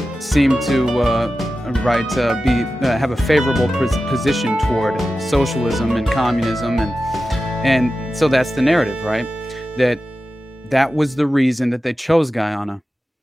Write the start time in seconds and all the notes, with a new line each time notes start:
Already playing: E2 E3 G#3 B3 G#4 C5 E5
0.00 G#4
0.12 E3 G#3 B3 G#4 A4, closed hi-hat
0.31 D2 D3 A3 D4 E4 F#4 B4, kick, closed hi-hat
0.50 C#5, closed hi-hat
0.57 D4 A4
0.66 C#2 D3 A3 D4 F#4, snare, closed hi-hat
0.85 A3 D4 F#4 D5, closed hi-hat
1.03 B1 D3 A3 D4 F#4 D5, kick, closed hi-hat
1.22 closed hi-hat
1.38 A1 D3 A3 D4 F#4, snare, closed hi-hat
1.56 A3 D4 F#4, closed hi-hat
1.74 B1 B2 D#3 A3 B3 F#4 B4 D#5, kick, closed hi-hat
1.94 D#5, closed hi-hat
2.10 C2 D#3 A3 B3 F#4, snare, closed hi-hat
2.27 A3 B3 F#4 F#5, closed hi-hat
2.46 C#2 B2 D#3 A3 B3 F#4 F#5, kick, closed hi-hat
2.66 closed hi-hat
2.81 D#2 D#3 A3 B3 F#4, snare, closed hi-hat
3.00 A3 B3 F#4, closed hi-hat
3.18 E2 B2 E3 G#3 D4 E4 G#4 B4 D#5, kick, closed hi-hat
3.37 B4 E5, closed hi-hat
3.54 F#2 E3 G#3 D4 E4, snare, closed hi-hat
3.69 D4 E4 C5
3.73 E3 G#3 C#5, closed hi-hat
3.90 E2 B2 E3 G#3 D4 E4 D5, kick, closed hi-hat
4.09 closed hi-hat
4.26 G#2 E3 G#3 D4 E4 B4, snare, closed hi-hat
4.44 E3 G#3 D4 E4 A4, closed hi-hat
4.62 A2 E3 A3 C#4 E4 A4 B4 E5, kick, closed hi-hat
4.81 muted upright bass stroke, closed hi-hat
4.89 C#5
4.98 F#2 E3 A3 C#4 E4 F#4, snare, closed hi-hat
5.16 A3 C#4 E4 A4, closed hi-hat
5.34 E2 A2 E3 A3 C#4 E4 B4, kick, closed hi-hat
5.52 A4, closed hi-hat
5.70 C#2 E3 A3 C#4 E4 B4, snare, closed hi-hat
5.88 C#5, closed hi-hat
6.06 A1 A2 E3 A3 C#4 E4 A4 C#5 E5, kick, crash
6.24 A3 C#4 E4 E5
6.42 A2 E3 A3 C#4 E4 E5, snare, closed hi-hat
6.59 A3 C#4 E4, closed hi-hat
6.77 E1 E3 A3 C#4 E4 A5, kick, closed hi-hat
6.96 closed hi-hat
7.13 A2 E3 A3 C#4 E4, snare, closed hi-hat
7.26 A2
7.31 A1 E3 A4 C#5 A5, kick, crash
7.35 A3 E5
7.41 C#4
7.46 E4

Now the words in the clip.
seemed to uh, right uh, be uh, have a favorable pos- position toward socialism and communism, and and so that's the narrative, right? That that was the reason that they chose Guyana.